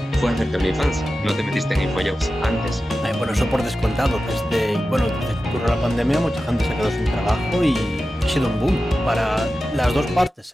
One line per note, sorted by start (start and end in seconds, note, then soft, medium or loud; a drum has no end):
0.00 0.23 C#3 loud
0.00 0.14 D#5 medium
0.13 0.37 D#3 medium
0.13 0.36 A#3 medium
0.13 0.36 D#4 medium
0.13 0.35 F#4 loud
0.13 0.37 A#4 medium
0.13 kick loud
0.13 ride loud
0.36 0.58 D#2 loud
0.36 0.61 F#4 medium
0.36 muted overdriven electric guitar stroke medium
0.36 ride medium
0.59 0.81 D#3 loud
0.59 0.70 D#3 medium
0.59 0.82 A#3 medium
0.59 0.82 D#4 loud
0.59 0.82 F#4 loud
0.59 0.84 G#4 medium
0.59 kick medium
0.59 ride medium
0.82 1.14 D#2 loud
0.82 1.06 D#3 medium
0.82 1.06 A#3 loud
0.82 1.06 D#4 medium
0.82 1.06 F#4 medium
0.82 1.06 A#4 loud
0.82 kick loud
0.82 ride loud
1.06 1.30 C#5 medium
1.06 muted overdriven electric guitar stroke medium
1.06 ride medium
1.19 1.39 G#2 medium
1.29 1.53 A#4 loud
1.29 muted overdriven electric guitar stroke medium
1.29 snare loud
1.29 ride loud
1.42 1.62 C#3 loud
1.52 1.77 D#5 medium
1.52 muted overdriven electric guitar stroke soft
1.52 snare soft
1.52 ride loud
1.65 1.85 C#3 medium
1.75 1.99 D#3 medium
1.75 1.98 A#3 medium
1.75 1.98 D#4 loud
1.75 1.97 F#4 medium
1.75 1.99 C#5 medium
1.75 kick loud
1.75 snare soft
1.75 ride loud
1.98 2.19 D#2 loud
1.98 2.22 D#5 medium
1.98 muted overdriven electric guitar stroke medium
1.98 snare soft
1.98 ride medium
2.21 2.32 D#3 medium
2.21 2.44 D#3 loud
2.21 2.44 A#3 loud
2.21 2.45 D#4 medium
2.21 2.45 F#4 loud
2.21 2.45 G#4 medium
2.21 kick medium
2.21 ride medium
2.44 2.75 A#1 loud
2.44 2.68 F3 medium
2.44 2.68 A#3 loud
2.44 2.67 C#4 medium
2.44 2.66 F4 loud
2.44 2.68 C#5 medium
2.44 kick loud
2.44 ride loud
2.67 2.90 A#4 medium
2.67 muted overdriven electric guitar stroke soft
2.67 ride loud
2.79 3.00 D#2 medium
2.90 3.13 C#5 loud
2.90 muted overdriven electric guitar stroke medium
2.90 snare loud
2.90 ride loud
3.03 3.23 G#2 loud
3.13 3.37 D#5 medium
3.13 muted overdriven electric guitar stroke soft
3.13 ride medium
3.26 3.46 G#2 loud
3.36 3.59 F3 medium
3.36 3.59 A#3 medium
3.36 3.59 C#4 loud
3.36 3.58 F4 loud
3.36 3.60 A#4 medium
3.36 kick loud
3.36 ride loud
3.60 3.81 A#1 loud
3.60 3.83 F4 medium
3.60 muted overdriven electric guitar stroke medium
3.60 ride medium
3.82 3.93 A#2 medium
3.82 4.04 F3 loud
3.82 4.04 A#3 medium
3.82 4.05 C#4 medium
3.82 4.05 F4 loud
3.82 4.06 G#4 medium
3.82 kick medium
3.82 ride medium
4.05 4.37 A#1 loud
4.05 4.28 F3 medium
4.05 4.27 A#3 medium
4.05 4.27 C#4 loud
4.05 4.27 F4 medium
4.05 4.28 A#4 medium
4.05 kick loud
4.05 ride loud
4.28 4.51 C#5 medium
4.28 muted overdriven electric guitar stroke soft
4.28 snare medium
4.41 4.62 D#2 loud
4.51 4.74 A#4 medium
4.51 muted overdriven electric guitar stroke soft
4.51 snare medium
4.64 4.85 G#2 medium
4.75 4.97 D#5 medium
4.75 muted overdriven electric guitar stroke soft
4.75 high tom medium
4.87 5.08 G#2 loud
4.98 5.21 F3 medium
4.98 5.21 A#3 medium
4.98 5.20 C#4 medium
4.98 5.20 F4 loud
4.98 5.21 C#5 medium
4.98 kick loud
4.98 mid tom loud
5.10 mid tom medium
5.21 5.43 A#1 loud
5.21 5.45 D#5 medium
5.21 muted overdriven electric guitar stroke medium
5.21 mid tom loud
5.33 floor tom medium
5.44 5.55 A#2 loud
5.44 5.67 F3 medium
5.44 5.67 A#3 loud
5.44 5.67 C#4 medium
5.44 5.68 F4 loud
5.44 5.68 G#4 medium
5.44 floor tom loud
5.56 floor tom loud
5.67 5.99 A#1 loud
5.67 5.90 E3 medium
5.67 5.90 A#3 medium
5.67 5.90 C#4 medium
5.67 5.89 F#4 medium
5.67 5.91 C#5 loud
5.67 kick loud
5.67 crash loud
5.90 6.14 A#4 medium
5.90 muted overdriven electric guitar stroke medium
5.90 ride loud
6.03 6.24 A#1 medium
6.13 6.37 C#5 medium
6.13 muted overdriven electric guitar stroke soft
6.13 snare loud
6.13 ride loud
6.26 6.47 D#2 medium
6.36 6.60 D#5 medium
6.36 muted overdriven electric guitar stroke soft
6.36 ride medium
6.50 6.70 D#2 medium
6.59 6.83 E3 medium
6.59 6.83 A#3 medium
6.59 6.83 C#4 medium
6.59 6.83 F#4 loud
6.59 6.84 A#4 medium
6.59 kick loud
6.59 ride loud
6.83 7.04 A#1 loud
6.83 7.07 F#4 medium
6.83 muted overdriven electric guitar stroke medium
6.83 snare soft
6.83 ride medium
7.06 7.17 A#2 loud
7.06 7.29 E3 medium
7.06 7.29 A#3 medium
7.06 7.30 C#4 loud
7.06 7.30 F#4 loud
7.06 7.29 G#4 medium
7.06 kick medium
7.06 ride medium
7.28 7.60 A#1 loud
7.28 7.53 E3 medium
7.28 7.53 A#3 medium
7.28 7.53 C#4 medium
7.28 7.52 F#4 loud
7.28 7.53 A#4 medium
7.28 kick loud
7.28 ride loud
7.52 7.76 C#5 medium
7.52 muted overdriven electric guitar stroke medium
7.52 snare soft
7.52 ride medium
7.65 7.86 A#1 medium
7.75 7.99 A#4 loud
7.75 muted overdriven electric guitar stroke soft
7.75 snare loud
7.75 ride loud
7.89 8.09 D#2 medium
7.98 8.22 D#5 medium
7.98 muted overdriven electric guitar stroke soft
7.98 ride medium
8.12 8.32 D#2 medium
8.22 8.46 E3 medium
8.22 8.46 A#3 medium
8.22 8.46 C#4 medium
8.22 8.46 F#4 loud
8.22 8.45 C#5 medium
8.22 kick loud
8.22 ride loud
8.45 8.66 A#1 loud
8.45 8.68 D#5 medium
8.45 muted overdriven electric guitar stroke medium
8.45 ride medium
8.68 8.79 A#2 medium
8.68 8.91 E3 loud
8.68 8.92 A#3 loud
8.68 8.92 C#4 loud
8.68 8.92 F#4 loud
8.68 8.91 G#4 medium
8.68 kick medium
8.68 ride medium
8.91 9.23 A#1 loud
8.91 9.15 E3 medium
8.91 9.16 A#3 medium
8.91 9.16 C#4 loud
8.91 9.15 F#4 loud
8.91 9.15 C#5 medium
8.91 kick loud
8.91 ride loud
9.15 9.38 A#4 medium
9.15 muted overdriven electric guitar stroke soft
9.15 snare soft
9.15 ride loud
9.27 9.47 A#1 loud
9.37 9.61 C#5 medium
9.37 muted overdriven electric guitar stroke medium
9.37 snare loud
9.37 ride loud
9.51 9.71 D#2 loud
9.61 9.85 D#5 medium
9.61 muted overdriven electric guitar stroke soft
9.61 ride medium
9.74 9.94 D#2 medium
9.84 10.08 E3 medium
9.84 10.07 A#3 medium
9.84 10.08 C#4 medium
9.84 10.07 F#4 loud
9.84 10.08 A#4 medium
9.84 kick loud
9.84 ride loud
10.07 10.27 A#1 loud
10.07 10.27 F#4 medium
10.07 muted overdriven electric guitar stroke medium
10.07 snare soft
10.07 ride medium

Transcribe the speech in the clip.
fue hacerte OnlyFans. No te metiste en Infojobs antes. Eh, bueno, eso por descontado. Desde, bueno, desde que ocurrió la pandemia, mucha gente se quedó sin trabajo y, ha sido un boom para las dos partes.